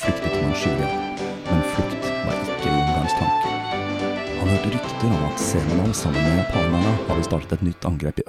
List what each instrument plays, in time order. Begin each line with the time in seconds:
Already playing: upright bass C2
0.03 steel-string acoustic guitar F3 C4 E4 A4, clarinet E4, fiddle D5, kick, hi-hat pedal, ride
0.21 upright piano B3 D4 G4 B4 D5, clarinet G4, fiddle E5, ride
0.31 upright bass G2, steel-string acoustic guitar D3 G3 B3 D4 G4, kick, ride
0.49 clarinet D4, fiddle D5
0.60 steel-string acoustic guitar D3 G3 B3 D4 G4, clarinet G4, fiddle E5, kick, hi-hat pedal, ride
0.77 upright piano B3 D4 G4 B4 D5, clarinet G4, fiddle G5, ride
0.89 upright bass D2, steel-string acoustic guitar D3 G3 B3 D4 G4, kick, ride
1.17 steel-string acoustic guitar D3 G3 B3 D4 G4, upright piano B3 D4 G4 B4 D5, kick, hi-hat pedal, ride
1.44 upright bass C2, steel-string acoustic guitar C3 G3 C4 D4 G4, clarinet D4, fiddle D5, kick, ride
1.74 upright bass A1, steel-string acoustic guitar C3 G3 C4 D4 G4, kick, hi-hat pedal, ride
1.86 clarinet F4, fiddle D5
1.91 upright piano C4 D4 G4 C5 D5, clarinet E4, fiddle E5
2.02 upright bass B1, steel-string acoustic guitar C3 G3 C4 D4 G4, clarinet G4, fiddle E5, kick, ride
2.29 upright bass C2, steel-string acoustic guitar C3 G3 C4 D4 G4, clarinet D4, fiddle D5, kick, hi-hat pedal, ride
2.46 upright piano C4 D4 F#4 A4 C5, clarinet D4, fiddle D5, ride
2.58 upright bass D2, steel-string acoustic guitar D3 A3 C4 F#4 A4, clarinet F#4, fiddle F#5, kick, ride
2.86 steel-string acoustic guitar D3 A3 C4 F#4 A4, kick, hi-hat pedal, ride
3.03 upright piano C4 D4 F#4 A4 C5, clarinet A4, fiddle A5, ride
3.15 upright bass B1, steel-string acoustic guitar D3 A3 C4 F#4 A4, clarinet A4, fiddle A5, kick, ride
3.42 upright bass A1, steel-string acoustic guitar D3 A3 C4 F#4 A4, clarinet F#4, fiddle F#5, kick, hi-hat pedal, ride
3.61 clarinet F#4, fiddle F#5
3.71 upright bass G1, steel-string acoustic guitar D3 G3 B3 D4 G4, clarinet D4, fiddle D5, kick, ride
3.88 snare
3.99 steel-string acoustic guitar D3 G3 B3 D4 G4, kick, hi-hat pedal, ride
4.16 clarinet G4, fiddle E5, ride
4.27 upright bass D2, steel-string acoustic guitar D3 G3 B3 D4 G4, upright piano B3 D4 G4 B4 D5, kick, ride
4.45 clarinet G4, fiddle E5
4.55 steel-string acoustic guitar D3 G3 B3 D4 G4, kick, hi-hat pedal, ride
4.72 clarinet D4, fiddle D5, ride
4.83 upright bass C2, steel-string acoustic guitar C3 E3 G3 C4 E4 A4, clarinet C4, fiddle C5, kick, ride
5.11 steel-string acoustic guitar C3 E3 G3 C4 E4 A4, hi-hat pedal
5.29 snare
5.39 upright bass G1, steel-string acoustic guitar C3 E3 G3 C4 E4 A4, upright piano C4 E4 G4 A4 C5, snare
5.57 snare
5.67 steel-string acoustic guitar C3 E3 G3 C4 E4 A4, snare, hi-hat pedal
5.85 kick, crash
5.95 upright bass C2, steel-string acoustic guitar C3 E3 G3 C4 E4 A4, kick
6.13 clarinet E4, fiddle E5, ride
6.24 steel-string acoustic guitar C3 E3 G3 C4 E4 A4, kick, snare, hi-hat pedal
6.42 ride
6.51 upright bass G1, steel-string acoustic guitar C3 E3 G3 C4 E4 A4, clarinet G4, fiddle D5, kick, ride
6.69 clarinet C4, fiddle C5
6.79 steel-string acoustic guitar C3 E3 G3 C4 E4 A4, kick, snare, hi-hat pedal, ride
6.98 upright piano C4 E4 G4 A4 C5
7.08 upright bass C2, steel-string acoustic guitar C3 E3 G3 C4 E4 A4, upright piano C4 E4 G4 A4, clarinet E4, fiddle C5, kick, floor tom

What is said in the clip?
flykte til Manchuria, men flukt var ikke i Ungarns tanker. Han hørte rykter om at Semenov sammen med japanerne hadde startet et nytt angrep i